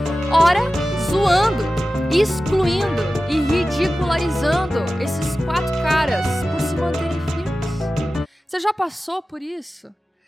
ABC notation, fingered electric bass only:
X:1
M:4/4
L:1/8
Q:1/4=174
K:D
V:1 name="Fingered electric bass" clef=bass
D,,3 A,,,3 A,,,2- | A,,,3 D,,3 G,,,2- | G,,,3 D,,3 C,,2- | C,,3 F,,3 B,,,2- |
B,,,3 F,,3 E,,2- | E,,3 A,,,3 D,,2 |]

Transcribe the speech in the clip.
ora zoando, excluindo e ridicularizando esses quatro caras por se manterem firmes. Você já passou por isso?